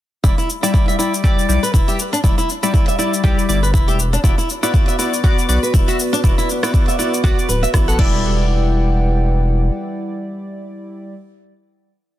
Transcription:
0.24 E1 G3 E4 D5, kick, cabasa
0.38 E4, cabasa
0.50 cabasa
0.63 G3 E4 D5, cabasa
0.74 E4, kick, cabasa
0.88 E5, cabasa
0.99 G3 E4 D5, cabasa
1.14 cabasa
1.24 G3 E4 G4 D5, kick, cabasa
1.39 cabasa
1.49 B1 G3 E4 D5, cabasa
1.63 B4, cabasa
1.74 E1 E4, kick, cabasa
1.88 G3 E4 G4 E5, cabasa
1.99 cabasa
2.13 D4, cabasa
2.24 E1 G3 E4 D5, kick, cabasa
2.38 E4, cabasa
2.49 cabasa
2.63 G3 E4 D5, cabasa
2.74 E4, kick, cabasa
2.88 E5, cabasa
2.99 G3 E4 D5, cabasa
3.14 cabasa
3.24 B1 G3 E4 G4 D5, kick, cabasa
3.39 cabasa
3.49 G1 G3 E4 D5, cabasa
3.63 B4, cabasa
3.74 E1 E4, kick, cabasa
3.88 G3 E4 G4 E5, cabasa
3.99 cabasa
4.13 D4, cabasa
4.24 E1 B3 E4 F#4 B4 D5, kick, cabasa
4.38 E4, cabasa
4.50 cabasa
4.63 B3 E4 F#4 D5, cabasa
4.74 E4, kick, cabasa
4.88 E5, cabasa
4.99 B3 E4 F#4 D5, cabasa
5.14 cabasa
5.24 B3 F#4 D5, kick, cabasa
5.39 cabasa
5.49 B1 B3 F#4 D5, cabasa
5.63 B4, cabasa
5.74 E1 E4, kick, cabasa
5.88 B3 F#4 E5, cabasa
5.99 cabasa
6.13 D4, cabasa
6.24 E1 B3 E4 F#4 D5, kick, cabasa
6.38 E4, cabasa
6.49 cabasa
6.63 B3 E4 F#4 D5, cross-stick, cabasa
6.74 E4, kick, cabasa
6.88 E5, cabasa
6.99 B3 E4 F#4 D5, cabasa
7.14 cabasa
7.24 B1 B3 F#4 D5, kick, cabasa
7.39 cabasa
7.49 D1 B4, cabasa
7.63 E5, cabasa
7.74 A1 B3 E4 F#4 D5, kick, cross-stick, cabasa
7.88 B3 F#4 A4 F#5, cabasa
7.99 E1 G3 E4 B4 D5 F#5 G5, kick, crash

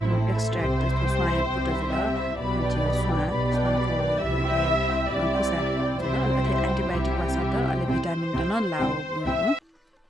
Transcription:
Already playing: A1 A2 E4 C5 E5
0.11 C4 A4 C5
0.33 E4 A4 C5 E5
0.55 C2 C3 C4 G4 C5 G5
0.80 E4 C5 E5
1.03 C4 G4 G5
1.26 E4 C5 E5
1.48 C2 C3 C4 G4 G5
1.71 E4 C5 E5
1.92 C4 G4 E5 G5
2.15 E4 C5 E5
2.38 B1 B2 B3 G4 D5 B5
2.62 D4 B4 G5
2.85 B3 G4 B5
3.08 D4 B4 G5
3.30 B1 B2 B3 G4 D5 B5
3.54 D4 B4 G5
3.76 B3 G4 B5
4.00 D4 B4 G5
4.20 C2 C3 E4 G4 E5
4.44 C4 E4 G5
4.66 E4 G4 E5
4.90 C4 E4 G5
5.11 C2 C3 E4 G4 D5 E5
5.35 C4 E4 G5
5.57 E4 G4 E5
5.80 C4 E4 G5
6.01 C2 C3 E4 G4 C5 E5
6.24 C4 E4 G5
6.45 E4 G4 E5
6.67 C4 E4 G5
6.90 C2 C3 E4 G4 E5
7.14 C4 E4 G5
7.39 E4 G4 E5
7.65 C4 E4 G5
7.88 C2 C3 C4 E4 C5 G5
8.35 C2 C3 C4 E4 G5
8.80 C2 C3 C4 E4 G5
9.25 C2 C3 C4 E4 E5 G5

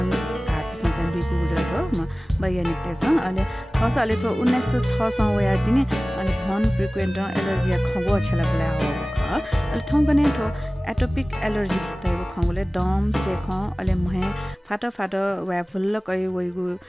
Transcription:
Already playing: B1 C#4 A#4
0.12 D#3 A3 D4 F#4, snare, closed hi-hat
0.16 A3
0.34 B3
0.48 A3 D4 F#4, kick, closed hi-hat
0.84 F#1 E3 A#3 C#4 A4, kick, closed hi-hat
1.21 C#2, closed hi-hat
1.57 E3 A#3 C#4 A4, snare, closed hi-hat
1.76 F#1
1.93 closed hi-hat
2.30 D#2, kick, closed hi-hat
2.48 F#1
2.65 A#3 C#4 A4, closed hi-hat
3.01 E3 A#3 C#4 A4, snare, closed hi-hat
3.38 A#3 C#4 A4, kick, closed hi-hat
3.74 B1 D#3 A3 D4 F#4, kick, closed hi-hat
4.11 F#2 A4, closed hi-hat
4.47 D#3 A3 D4 F#4, snare, closed hi-hat
4.59 G#4
4.66 B1
4.83 B4, closed hi-hat
5.19 G#2, kick, closed hi-hat
5.38 B1
5.55 A3 D4 F#4, closed hi-hat
5.91 D#3 A3 D4 F#4 C#5, snare, closed hi-hat
6.27 A3 D4 F#4 C#5, kick, closed hi-hat
6.64 B1, kick, closed hi-hat
6.99 F#2 C5, closed hi-hat
7.36 D#3 A3 D4 F#4, snare, closed hi-hat
7.55 B1
7.71 B4, closed hi-hat
8.08 G#2 D#5, kick, closed hi-hat
8.28 B1
8.44 A3 D4 F#4 C#5, closed hi-hat
8.80 D#3 A3 D4 F#4 D#5, snare, closed hi-hat
9.16 A3 D4 F#4, kick, closed hi-hat
9.52 F#1 E3 A#3 C#4 A4, kick, closed hi-hat
9.89 C#2, closed hi-hat
10.24 E3 A#3 C#4 A4, snare, closed hi-hat
10.45 F#1
10.62 closed hi-hat
10.98 D#2, kick, closed hi-hat
11.17 F#1
11.33 A#3 C#4 A4, closed hi-hat
11.70 E3 A#3 C#4 A4, snare, closed hi-hat
12.05 A#3 C#4 A4, kick, closed hi-hat
12.43 F#1, kick, closed hi-hat
12.78 C#2, closed hi-hat
13.14 E3 A#3 C#4 A4, snare, closed hi-hat
13.34 F#1
13.51 closed hi-hat
13.87 D#2, kick, closed hi-hat
14.06 F#1
14.22 A#3 C#4 A4, closed hi-hat

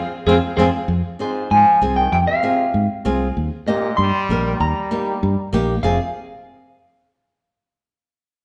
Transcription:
0.26 F2 C4 F4 G#4 C5 F5
0.57 F2 C4 F4 G#4 C5 F5
0.88 F2
1.19 G#2 C4 F4 G#4 C5
1.51 G#2 F3 G#5
1.81 C2 C4 F4 G#4
1.96 D#3 G5
2.11 F2 C3 G5
2.27 C3 F5
2.43 C4 F4 G#4
2.74 G#2
3.05 C2 C4 F4 G#4
3.37 D#2
3.67 A#2 A#3 D#4 G4 D#5
3.97 G2 G3 C6
4.29 A#1 A#3 D#4 A#4
4.60 D#2 G3 A#5
4.91 A#3 D#4 G4
5.23 G2
5.53 A#1 A#3 D#4 G4
5.83 F1 C3 C4 F4 G#4 F5

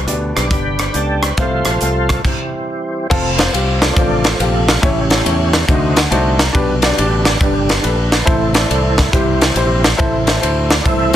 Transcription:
Already playing: B2
0.07 D2 B3 D4 G4 D5, closed hi-hat
0.34 B1 D3 G3 B3 D5, cross-stick, closed hi-hat
0.50 G1 B3 D4 G4 B4 D5, kick, closed hi-hat
0.79 cross-stick, closed hi-hat
0.93 C#2 B3 D4 G4 A4 D5, closed hi-hat
1.23 B4, cross-stick, closed hi-hat
1.37 C2 C3 F3 A3 C4 F4 C5, kick, closed hi-hat
1.42 A3 F4 A4 C5
1.65 A#1, cross-stick, closed hi-hat
1.81 C2 A3 C4 F4 A4, closed hi-hat
2.09 kick, cross-stick, closed hi-hat
2.25 E3 G3 C4, kick, crash
3.10 F1 F3 A3 C4 F4 A4, kick, crash
3.38 C4 F4 C5, snare, ride
3.53 C2 C4 F4 G4, ride
3.81 F3 A3 C4 D4, snare, ride
3.97 A1 C4 F4 C5, kick, ride
4.24 snare, ride
4.35 C4
4.40 A#1 C3 F3 A3 C4 F4 G4, ride
4.69 snare, ride
4.82 A1 A2 C#3 E3 G3 A3 C#4 E4 G4 C#5, kick, ride
5.10 A3 C#4 E4 G4 C#5, snare, ride
5.25 E2 A3 C#4 E4 G4 C#5, ride
5.53 snare, ride
5.68 D2 D3 F#3 A3 C4 D4 D#4 F#4 C5, kick, ride
5.96 F#5, snare, ride
6.10 C2 A3 D4 D#4 F#4 C5 A5, ride
6.39 A#5, snare, ride
6.53 B1 B2 D4 G4 B4, kick, ride
6.82 D3 G3 B3 D4 G4 D5, snare, ride
6.98 A1 D4 G4 D5, ride
7.25 D4, snare, ride
7.40 D3 G3 B3 D4 G4 D5, kick, ride
7.69 D3 G3 B3, snare, ride
7.82 A#1 D4 G4 B4, ride
7.87 A3
8.12 B3, snare, ride
8.25 A1 A2 E3 E4 A4 C5, kick, ride
8.29 A3 C4
8.53 E4 A4 D5, snare, ride
8.69 C2 E4 A4 D5, ride
8.98 kick, snare, ride
9.12 C2 C3 E3 G3 C4 E4 G4 C5, kick, ride
9.41 snare, ride
9.55 A#1 E4 G4 C5, ride
9.84 snare, ride
9.97 A1 A2 E3 A3 E4 A4 C5, kick, ride
10.01 C4
10.26 E4 A4 C5, snare, ride
10.40 D2 E4 A4 C5, ride
10.71 D4, snare, ride
10.83 C2 E3 A3 C4 E4 A4 C5, kick, ride

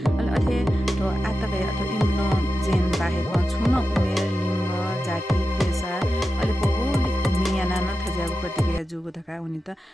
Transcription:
0.02 C2 C3 G3 G4 C5 D#5 C6, kick
0.07 D#4 G4
0.36 C2, kick
0.47 C2
0.67 C2, kick
0.88 snare
2.01 C2, kick
2.32 C2, kick
2.62 B1
2.73 C2, kick
2.93 D#2, snare
3.24 G3
3.34 C2 G4 C6, kick
3.65 C2, kick
3.76 C2
3.96 G2, kick, cross-stick
4.17 snare
4.88 C3
5.04 G2
5.30 C2, kick
5.50 B1
5.60 C2, kick, cross-stick, snare
6.02 D#2, kick
6.22 C2, snare
6.43 C2, kick, cross-stick
6.63 C2 D#5, kick, closed hi-hat
6.94 C2, kick, closed hi-hat
7.04 C2
7.25 C2, kick, cross-stick, closed hi-hat
7.35 closed hi-hat
7.45 snare, closed hi-hat
7.76 closed hi-hat
8.07 closed hi-hat
8.27 closed hi-hat
8.58 C2, kick, closed hi-hat

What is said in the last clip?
अहिले अथे ठो आतकै अथवा इम्युनोजेन बाहेक छुन उमेर लिङ्ग जाति पेसा अहिले भौगोलिक हुने याना न थज्यागु प्रतिक्रिया जुगु धका हुने त